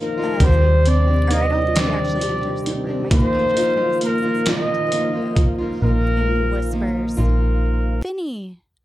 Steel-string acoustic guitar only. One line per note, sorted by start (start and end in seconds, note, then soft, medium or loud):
0.00 0.19 A#3 soft
0.00 0.18 D#4 soft
0.00 0.16 F4 medium
0.18 0.40 A#3 soft
0.18 0.41 D#4 medium
0.18 0.40 F4 medium
0.40 0.83 D#3 medium
0.40 0.84 C4 medium
0.40 0.86 D4 medium
0.40 0.86 G4 medium
0.84 1.07 D#3 medium
0.84 1.08 C4 medium
0.84 1.08 D4 medium
0.84 1.06 G4 medium
1.07 1.54 C4 medium
1.07 1.53 D4 medium
1.07 1.51 G4 medium
1.52 1.75 C4 soft
1.52 1.76 D4 soft
1.52 1.75 G4 medium
1.75 2.18 D#3 medium
1.75 2.19 C4 medium
1.75 2.20 D4 medium
1.75 2.21 G4 loud
2.19 2.42 D#3 soft
2.19 2.43 C4 medium
2.19 2.43 D4 medium
2.19 2.40 G4 medium
2.41 2.89 C4 soft
2.41 2.88 D4 medium
2.41 2.86 G4 medium
2.87 3.11 C4 soft
2.87 3.11 D4 medium
2.87 3.10 G4 soft
3.10 3.56 A#2 medium
3.10 3.53 D#3 medium
3.10 3.54 A#3 medium
3.10 3.56 D#4 medium
3.10 3.56 F4 medium
3.54 3.78 D#3 medium
3.54 3.78 A#3 medium
3.54 3.77 D#4 medium
3.54 3.76 F4 medium
3.77 4.25 A#3 medium
3.77 4.23 D#4 soft
3.77 4.21 F4 medium
4.23 4.45 A#3 soft
4.23 4.46 D#4 medium
4.23 4.46 F4 medium
4.45 4.91 A#2 medium
4.45 4.90 D#3 medium
4.45 4.92 A#3 medium
4.45 4.92 D#4 loud
4.45 4.93 F4 medium
4.91 5.14 D#3 medium
4.91 5.15 A#3 medium
4.91 5.14 D#4 medium
4.91 5.12 F4 medium
5.13 5.61 A#3 soft
5.13 5.59 D#4 soft
5.13 5.57 F4 medium
5.58 5.81 A#3 medium
5.58 5.81 D#4 medium
5.58 5.82 F4 medium
5.81 6.72 A#2 medium
5.81 6.71 D#3 medium
5.81 6.73 A#3 medium
5.81 6.74 D#4 medium
5.81 6.75 F4 medium
6.72 7.18 D#3 soft
6.72 7.17 A#3 medium
6.72 7.17 D#4 medium
6.72 7.16 F4 medium
7.17 8.03 A#2 soft
7.17 8.03 D#3 medium
7.17 8.03 A#3 medium
7.17 8.03 D#4 medium
7.17 8.03 F4 medium